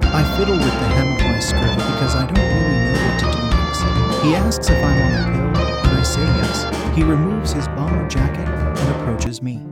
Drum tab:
SD |----o-------o---|----o-------o---|------------o-o-|------------o---|
T2 |-----------o----|-----------o----|--------o--o----|----------------|
FT |oo----o-o-oo--o-|oo----o-o-oo--o-|ooo---o-oo-o---o|o--o--o-o-oo---o|
BD |o-------o-------|o-------o-------|o-------o-------|o-------o-------|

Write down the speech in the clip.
I fiddle with the hem of my skirt because I don't really know what to do next. He asks if I'm on the pill, and I say yes. He removes his bomber jacket and approaches me.